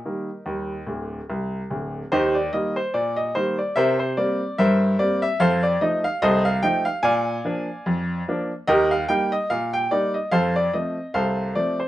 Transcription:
0.00 1.25 G4 medium
0.00 1.25 A#4 medium
0.00 0.78 D#5 medium
0.05 0.28 D#3 soft
0.05 0.28 G3 soft
0.05 0.28 A#3 soft
0.46 0.81 D#2 medium
0.46 0.70 G3 soft
0.87 1.18 D1 medium
0.87 1.18 D2 medium
1.30 1.60 C2 medium
1.70 2.01 D1 medium
1.70 2.01 D2 medium
2.12 2.47 D#2 medium
2.12 2.34 D#4 medium
2.12 2.34 G4 medium
2.12 2.35 C5 medium
2.35 2.53 D5 medium
2.53 2.76 D#3 soft
2.53 2.76 G3 soft
2.53 2.77 A#3 medium
2.53 2.76 D#5 medium
2.76 2.94 C5 medium
2.94 3.29 A#2 medium
2.94 3.17 D5 medium
3.16 3.35 D#5 medium
3.35 3.58 D#3 soft
3.35 3.58 G3 soft
3.35 3.58 A#3 medium
3.35 3.58 C5 medium
3.58 3.76 D5 medium
3.76 4.11 C3 medium
3.76 3.98 A#4 medium
3.76 3.98 C5 medium
3.76 3.99 E5 loud
3.99 4.17 C5 medium
4.17 4.40 G3 medium
4.17 4.40 A#3 medium
4.17 4.41 C4 medium
4.17 4.56 D5 medium
4.58 4.94 G2 medium
4.58 4.97 A#4 medium
4.58 4.97 C5 medium
4.58 4.97 E5 loud
4.99 5.22 G3 medium
4.99 5.22 A#3 soft
4.99 5.23 C4 medium
4.99 5.22 D5 medium
5.22 5.40 E5 medium
5.40 5.75 F2 medium
5.40 5.62 A4 medium
5.40 5.62 C5 medium
5.40 5.63 F5 loud
5.63 5.81 D5 medium
5.81 6.04 F3 soft
5.81 6.04 A3 medium
5.81 6.04 D#4 medium
5.81 6.05 D#5 medium
6.04 6.22 F5 loud
6.22 6.57 C2 medium
6.22 6.45 A4 medium
6.22 6.45 C5 medium
6.22 6.45 D#5 loud
6.45 6.63 F5 loud
6.63 6.86 F3 medium
6.63 6.86 A3 medium
6.63 6.86 D#4 medium
6.63 6.86 G5 loud
6.85 7.03 F5 loud
7.03 7.38 A#2 loud
7.03 8.23 D5 medium
7.03 8.23 F5 medium
7.03 8.02 G#5 loud
7.45 7.67 F3 medium
7.45 7.67 A#3 medium
7.45 7.68 D4 medium
7.86 8.21 F2 medium
8.28 8.50 F3 medium
8.28 8.51 A#3 medium
8.28 8.51 D4 medium
8.67 9.03 D#2 loud
8.67 8.90 G4 medium
8.67 8.90 A#4 medium
8.67 8.91 D#5 loud
8.91 9.09 F5 medium
9.09 9.32 G3 medium
9.09 9.32 A#3 medium
9.09 9.32 D#4 medium
9.09 9.32 G5 loud
9.32 9.50 D#5 medium
9.50 9.85 A#2 medium
9.50 9.73 F5 loud
9.73 9.91 G5 loud
9.91 10.14 G3 soft
9.91 10.14 A#3 soft
9.91 10.15 D#4 medium
9.91 10.14 D5 medium
10.14 10.32 D#5 medium
10.31 10.67 F2 medium
10.31 10.54 A4 medium
10.31 10.54 C5 medium
10.31 10.55 F5 loud
10.56 10.74 D5 medium
10.74 10.96 F3 soft
10.74 10.97 A3 soft
10.74 10.97 C4 soft
10.74 11.12 D#5 medium
11.14 11.50 C2 medium
11.14 11.53 A4 medium
11.14 11.53 C5 medium
11.14 11.53 F5 loud
11.55 11.78 F3 soft
11.55 11.79 A3 soft
11.55 11.79 C4 soft
11.55 11.79 D5 medium
11.80 11.87 C5 medium

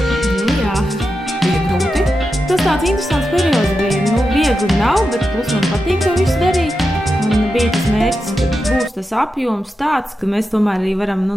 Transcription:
0.00 0.16 C2 loud
0.00 2.06 C3 medium
0.00 0.10 C4 medium
0.00 8.88 C4 medium
0.00 0.81 G4 medium
0.00 0.71 A#4 loud
0.10 0.17 A#3 medium
0.10 0.18 D4 medium
0.10 0.18 D#4 medium
0.10 0.18 G4 medium
0.22 0.33 A#1 medium
0.22 shaker medium
0.38 shaker soft
0.44 6.27 C5 medium
0.48 0.68 C2 medium
0.48 0.62 D4 loud
0.48 kick loud
0.48 snare medium
0.48 shaker soft
0.53 2.91 A#4 medium
0.63 1.15 G4 medium
0.74 0.85 C2 medium
0.74 low conga medium
0.74 shaker medium
0.90 shaker soft
1.00 1.24 A#3 medium
1.00 1.24 D4 medium
1.00 1.25 D#4 medium
1.00 1.25 G4 loud
1.00 1.82 G5 loud
1.00 kick loud
1.00 shaker soft
1.26 1.36 A#3 medium
1.26 1.36 D4 medium
1.26 1.37 D#4 medium
1.26 1.37 G4 medium
1.26 shaker medium
1.42 snare medium
1.42 shaker soft
1.53 1.67 G4 medium
1.53 kick loud
1.53 low conga medium
1.53 shaker soft
1.69 1.87 F2 medium
1.69 1.79 G4 medium
1.80 1.94 G4 loud
1.80 2.08 D#5 loud
1.80 shaker medium
1.95 2.28 A#1 medium
1.95 2.06 A#3 medium
1.95 shaker soft
2.06 4.17 A#2 medium
2.06 2.21 C4 medium
2.06 2.58 F5 loud
2.06 kick loud
2.06 shaker soft
2.14 5.02 A#3 medium
2.20 2.28 C4 medium
2.20 2.28 D4 medium
2.20 2.28 F4 medium
2.20 2.29 G#4 medium
2.32 2.43 G#1 medium
2.32 low conga medium
2.32 shaker medium
2.48 shaker soft
2.59 2.79 A#1 medium
2.59 2.72 D4 loud
2.59 2.65 D#5 medium
2.59 kick loud
2.59 snare medium
2.59 shaker soft
2.74 3.25 G4 medium
2.85 2.96 A#1 medium
2.85 3.92 D5 loud
2.85 shaker medium
3.01 shaker soft
3.10 3.35 C4 medium
3.10 3.35 D4 medium
3.10 3.35 F4 medium
3.10 3.36 G#4 loud
3.10 kick loud
3.10 low conga medium
3.10 shaker soft
3.37 3.49 F2 medium
3.37 3.47 C4 medium
3.37 3.47 D4 medium
3.37 3.47 F4 medium
3.37 3.48 G#4 loud
3.37 shaker medium
3.53 snare medium
3.53 shaker soft
3.64 3.78 G4 loud
3.64 kick loud
3.64 shaker soft
3.79 3.89 G4 medium
3.90 4.04 G4 medium
3.90 3.97 G5 medium
3.90 low conga medium
3.90 shaker medium
3.96 4.19 F5 loud
4.05 4.16 A#3 medium
4.05 shaker soft
4.16 4.37 C2 medium
4.16 6.27 C3 medium
4.16 4.31 C4 loud
4.16 4.69 G5 loud
4.16 kick loud
4.16 shaker soft
4.31 4.38 A#3 medium
4.31 4.38 D4 medium
4.31 4.39 D#4 medium
4.31 4.39 G4 medium
4.43 4.54 A#1 medium
4.43 shaker medium
4.59 shaker soft
4.69 4.89 C2 medium
4.69 4.83 D4 loud
4.69 4.97 F5 medium
4.69 kick loud
4.69 snare medium
4.69 low conga medium
4.69 shaker soft
4.84 5.36 G4 medium
4.96 5.07 C2 medium
4.96 5.74 D#5 medium
4.96 shaker medium
5.12 7.12 D#3 medium
5.12 6.94 A#4 medium
5.12 shaker soft
5.21 5.45 A#3 medium
5.21 5.45 D4 medium
5.21 5.46 D#4 medium
5.21 5.46 G4 medium
5.21 kick loud
5.21 shaker soft
5.47 5.57 A#3 medium
5.47 5.58 D4 medium
5.47 5.58 D#4 medium
5.47 5.58 G4 loud
5.47 low conga medium
5.47 shaker medium
5.63 snare medium
5.63 shaker soft
5.74 5.88 G4 medium
5.74 kick loud
5.74 shaker soft
5.90 6.08 F2 medium
5.90 6.00 G4 loud
6.01 6.15 G4 loud
6.01 6.07 D#5 medium
6.01 shaker medium
6.16 6.49 F2 medium
6.16 6.27 A#3 medium
6.16 shaker medium
6.27 8.38 F3 medium
6.27 6.42 C4 loud
6.27 6.81 F5 loud
6.27 kick loud
6.27 low conga medium
6.27 shaker soft
6.41 6.49 G#3 medium
6.41 6.49 C4 medium
6.41 6.49 D#4 medium
6.41 6.50 G4 medium
6.53 6.64 D#2 medium
6.53 shaker medium
6.69 shaker soft
6.79 7.00 F2 medium
6.79 6.93 D4 loud
6.79 7.34 G5 loud
6.79 kick loud
6.79 snare medium
6.79 shaker soft
6.95 7.46 G4 medium
7.06 7.17 F2 medium
7.06 low conga medium
7.06 shaker medium
7.22 8.88 G4 medium
7.22 shaker soft
7.31 7.56 G#3 medium
7.31 7.56 C4 medium
7.31 7.56 D#4 medium
7.31 7.57 G4 loud
7.31 8.11 F5 medium
7.31 kick loud
7.31 shaker soft
7.58 7.70 D#2 loud
7.58 7.68 G#3 medium
7.58 7.68 C4 medium
7.58 7.68 D#4 medium
7.58 7.69 G4 loud
7.58 shaker medium
7.74 snare medium
7.74 shaker soft
7.85 7.99 G4 medium
7.85 kick loud
7.85 low conga medium
7.85 shaker soft
8.00 8.08 F1 medium
8.00 8.10 F4 medium
8.11 8.25 A#3 medium
8.11 shaker medium
8.27 8.33 G3 medium
8.27 shaker soft
8.37 8.58 C2 loud
8.37 8.88 C3 medium
8.37 8.52 C4 medium
8.37 kick loud
8.37 open hi-hat medium
8.37 low conga medium
8.37 shaker soft
8.52 8.59 A#3 medium
8.52 8.60 D4 medium
8.52 8.60 D#4 medium
8.52 8.60 G4 medium
8.52 open hi-hat soft
8.64 8.75 A#1 medium
8.64 8.88 D#5 loud
8.64 shaker medium
8.80 shaker soft

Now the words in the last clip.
Nu, jā. Bija grūti. Tas tāds interesants periods bija. Nu, viegli nav, bet plus man patīk to visu darīt. Un bija tas mērķis, ka būs tas apjoms tāds, ka mēs tomēr arī varam nu,